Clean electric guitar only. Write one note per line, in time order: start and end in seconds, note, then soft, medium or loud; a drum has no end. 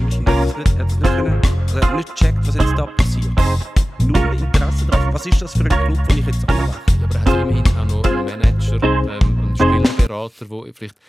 0.26 0.41 A#3 medium
0.26 0.41 C#4 medium
0.26 0.42 F4 medium
0.26 0.42 A#4 medium
0.50 muted clean electric guitar stroke soft
1.04 1.19 C4 medium
1.04 1.19 F4 medium
1.04 1.19 G#4 medium
1.04 1.20 C5 medium
1.82 1.97 C4 medium
1.82 1.97 F4 medium
1.82 1.97 G#4 medium
1.82 1.97 C5 medium
2.59 2.74 C4 medium
2.59 2.74 D#4 medium
2.59 2.75 G#4 medium
2.59 2.75 C5 medium
3.37 3.52 C4 medium
3.37 3.52 D#4 medium
3.37 3.53 G#4 medium
3.37 3.53 C5 medium
3.61 muted clean electric guitar stroke soft
4.14 4.30 C#4 medium
4.14 4.30 F4 medium
4.14 4.30 A#4 medium
4.14 4.30 C#5 medium
4.92 5.07 C#4 medium
4.92 5.08 F4 medium
4.92 5.08 A#4 medium
4.92 5.08 C#5 medium
5.70 5.85 C#4 medium
5.70 5.86 F4 medium
5.70 5.86 A#4 medium
5.70 5.86 C#5 loud
6.48 6.63 C#4 medium
6.48 6.63 F4 medium
6.48 6.64 A#4 medium
6.48 6.64 C#5 medium
6.72 muted clean electric guitar stroke soft
7.26 7.41 C4 medium
7.26 7.41 F4 medium
7.26 7.42 G#4 medium
7.26 7.42 C5 medium
8.04 8.19 C4 medium
8.04 8.19 F4 medium
8.04 8.19 G#4 medium
8.04 8.20 C5 medium
8.82 8.97 C4 medium
8.82 8.97 D#4 medium
8.82 8.98 G#4 medium
8.82 8.98 C5 medium
9.60 9.75 C4 medium
9.60 9.75 D#4 medium
9.60 9.75 G#4 medium
9.60 9.75 C5 medium
9.83 muted clean electric guitar stroke soft